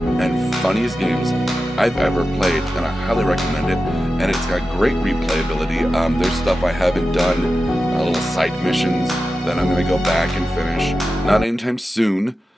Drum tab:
CP |--x---x-|--xx--x-|--x---x-|--xx--x-|

CP |--x---x-|--xx--x-|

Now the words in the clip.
and funniest games I've ever played, and I highly recommend it. And it's got great replayability. Um, there's stuff I haven't done, uh, little side missions that I'm gonna go back and finish. Not anytime soon,